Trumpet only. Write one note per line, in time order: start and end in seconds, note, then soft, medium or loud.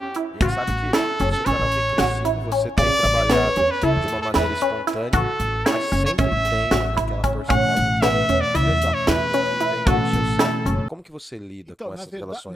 0.00 0.16 G4 medium
0.43 0.95 F#4 medium
0.93 1.31 A4 medium
1.32 1.47 A4 medium
1.46 2.25 C#5 medium
2.78 3.33 D5 medium
3.31 3.72 C#5 medium
3.71 3.85 B4 medium
3.84 4.21 A4 medium
4.22 4.28 A4 medium
4.36 4.85 B4 medium
5.13 5.67 A4 medium
5.66 6.05 C#5 medium
6.06 6.12 C#5 medium
6.19 6.94 E5 medium
7.49 8.03 F#5 medium
8.01 8.42 E5 medium
8.41 8.57 D5 medium
8.56 8.95 E5 medium
8.94 9.08 C#5 medium
9.09 9.88 B4 medium
9.86 10.88 A4 medium